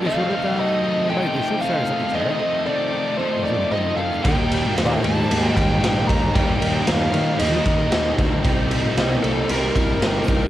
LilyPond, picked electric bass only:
\new Staff \with { instrumentName = "Picked electric bass" } { \clef bass \time 4/4 \key ees \lydian \tempo 4 = 114 r1 | r1 | ees,4 ees,8 ees,8 ees,8 ees,8 bes,,8 ees,8 | ees,8 ees,8 ees,8 ees8 ees,8 ees8 ees,8 d,8 |
c,4 c,8 c,8 c,8 c,8 g,,8 c,8 | }